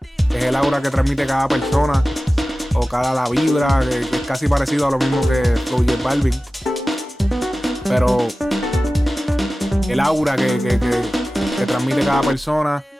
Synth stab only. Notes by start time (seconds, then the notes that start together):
1.62 C4 G4 A4
1.73 C4 G4 A4
3.47 C4 G4 A4
5.12 C4 G4 A4
5.23 C4 G4 A4
6.65 C4 G4 A4
8.62 B3 F#4 A4
8.73 B3 F#4 A4
10.48 B3 F#4 A4
12.13 B3 F#4 A4
12.23 B3 F#4 A4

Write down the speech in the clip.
que es el aura que transmite cada persona. O cada la vibra, que, es casi parecido a lo mismo que Flow J Balvin. Pero el aura que, que, que, transmite cada persona.